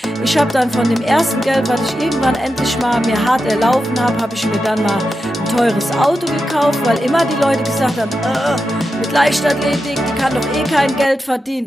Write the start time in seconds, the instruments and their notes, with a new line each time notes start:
0.03 grand piano A2 A3 C#4 E4 A4, string section A2 E3 C#4 A4, supersaw synth E3 A3 C#4 A4 C#5, kick, closed hi-hat
0.15 closed hi-hat
0.27 closed hi-hat
0.38 grand piano A2 A3 C#4 E4 C#5, supersaw synth E3 A3 C#4 A4 C#5, closed hi-hat
0.50 kick, closed hi-hat
0.62 closed hi-hat
0.73 grand piano A2 A3 C#4 E4 A4, supersaw synth E3 A3 C#4 A4 E5, closed hi-hat
0.85 closed hi-hat
0.96 supersaw synth E3 A3 C#4 A4 E5, kick, closed hi-hat
1.07 grand piano A2 A3 C#4 E4 A4, closed hi-hat
1.19 supersaw synth E3 A3 C#4 A4 C#5, closed hi-hat
1.31 closed hi-hat
1.42 kick, closed hi-hat
1.53 grand piano A2 A3 C#4 E4 F#4, supersaw synth E3 A3 C#4 A4 C#5, closed hi-hat
1.65 closed hi-hat
1.77 closed hi-hat
1.88 string section D2 D3 F#4, grand piano D3 A3 D4 F#4 A4, supersaw synth F#3 A3 D4 A4 D5, kick, closed hi-hat
2.00 closed hi-hat
2.12 closed hi-hat
2.23 grand piano D3 A3 D4 F#4 D5, supersaw synth F#3 A3 D4 A4 D5, closed hi-hat
2.35 kick, closed hi-hat
2.46 closed hi-hat
2.57 grand piano D3 A3 D4 F#4 A4, supersaw synth F#3 A3 D4 A4 E5, closed hi-hat
2.69 closed hi-hat
2.81 supersaw synth F#3 A3 D4 A4 E5, kick, closed hi-hat
2.92 grand piano D3 A3 D4 F#4 A4, closed hi-hat
3.04 supersaw synth F#3 A3 D4 A4 D5, closed hi-hat
3.15 closed hi-hat
3.27 kick, closed hi-hat
3.38 grand piano D3 A3 D4 F#4 A4, supersaw synth F#3 A3 D4 A4 D5, closed hi-hat
3.50 closed hi-hat
3.62 closed hi-hat
3.73 grand piano A2 A3 C#4 E4 A4, string section A2 A3 E4 C#5, supersaw synth E3 A3 C#4 A4 C#5, kick, closed hi-hat
3.85 closed hi-hat
3.96 closed hi-hat
4.07 grand piano A2 A3 C#4 E4 C#5, supersaw synth E3 A3 C#4 A4 C#5, closed hi-hat
4.19 kick, closed hi-hat
4.31 closed hi-hat
4.42 grand piano A2 A3 C#4 E4 A4, supersaw synth E3 A3 C#4 A4 E5, closed hi-hat
4.54 closed hi-hat
4.65 supersaw synth E3 A3 C#4 A4 E5, kick, closed hi-hat
4.76 grand piano A2 A3 C#4 E4 A4, closed hi-hat
4.89 supersaw synth E3 A3 C#4 A4 C#5, closed hi-hat
5.00 closed hi-hat
5.12 kick, closed hi-hat
5.23 grand piano A2 A3 C#4 E4 F#4, supersaw synth E3 A3 C#4 A4 C#5, closed hi-hat
5.35 closed hi-hat
5.46 closed hi-hat
5.57 grand piano C#3 G#3 C#4 E4 G#4, string section C#3 G#3 C#5, supersaw synth E3 G#3 C#4 G#4 C#5, kick, closed hi-hat
5.69 closed hi-hat
5.81 closed hi-hat
5.92 grand piano C#3 G#3 C#4 E4 C#5, supersaw synth E3 G#3 C#4 G#4 C#5, closed hi-hat
6.04 kick, closed hi-hat
6.16 closed hi-hat
6.26 grand piano C#3 G#3 C#4 E4 G#4, supersaw synth E3 G#3 C#4 G#4 E5, closed hi-hat
6.39 closed hi-hat
6.50 supersaw synth E3 G#3 C#4 G#4 E5, kick, closed hi-hat
6.61 grand piano C#3 G#3 C#4 E4 G#4, closed hi-hat
6.73 supersaw synth E3 G#3 C#4 G#4 C#5, closed hi-hat
6.85 closed hi-hat
6.96 kick, closed hi-hat
7.07 grand piano C#3 G#3 C#4 E4 F#4, supersaw synth E3 G#3 C#4 G#4 C#5, closed hi-hat
7.19 closed hi-hat
7.31 closed hi-hat
7.42 grand piano A2 A3 C#4 E4 A4, string section A2 A3, supersaw synth E3 A3 C#4 A4 C#5, kick, closed hi-hat
7.54 closed hi-hat
7.65 closed hi-hat
7.76 grand piano A2 A3 C#4 E4 C#5, supersaw synth E3 A3 C#4 A4 C#5, closed hi-hat
7.88 kick, snare, closed hi-hat
8.00 closed hi-hat
8.11 grand piano A2 A3 C#4 E4 A4, supersaw synth E3 A3 C#4 A4 E5, closed hi-hat
8.23 closed hi-hat
8.34 supersaw synth E3 A3 C#4 A4 E5, kick, snare, closed hi-hat
8.46 grand piano A2 A3 C#4 E4 A4, closed hi-hat
8.58 supersaw synth E3 A3 C#4 A4 C#5, closed hi-hat
8.69 closed hi-hat
8.81 kick, snare, closed hi-hat
8.92 grand piano A2 A3 C#4 E4 F#4, supersaw synth E3 A3 C#4 A4 C#5, closed hi-hat
9.04 closed hi-hat
9.16 closed hi-hat
9.26 string section D2 D3 F#4 A4, grand piano D3 A3 D4 F#4 A4, supersaw synth F#3 A3 D4 A4 D5, kick, closed hi-hat
9.39 closed hi-hat
9.50 closed hi-hat
9.61 grand piano D3 A3 D4 F#4 D5, supersaw synth F#3 A3 D4 A4 D5, closed hi-hat
9.73 kick, snare, closed hi-hat
9.85 closed hi-hat
9.96 grand piano D3 A3 D4 F#4 A4, supersaw synth F#3 A3 D4 A4 E5, closed hi-hat
10.08 closed hi-hat
10.19 supersaw synth F#3 A3 D4 A4 E5, kick, snare, closed hi-hat
10.30 grand piano D3 A3 D4 F#4 A4, closed hi-hat
10.42 supersaw synth F#3 A3 D4 A4 D5, closed hi-hat
10.54 closed hi-hat
10.65 kick, snare, closed hi-hat
10.76 grand piano D3 A3 D4 F#4 A4, supersaw synth F#3 A3 D4 A4 D5, closed hi-hat
10.89 closed hi-hat
11.00 closed hi-hat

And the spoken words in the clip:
Ich habe dann von dem ersten Geld, was ich irgendwann endlich mal mir hart erlaufen habe, habe ich mir dann mal ein teures Auto gekauft, weil immer die Leute gesagt haben, äh, mit Leichtathletik, die kann doch eh kein Geld verdienen.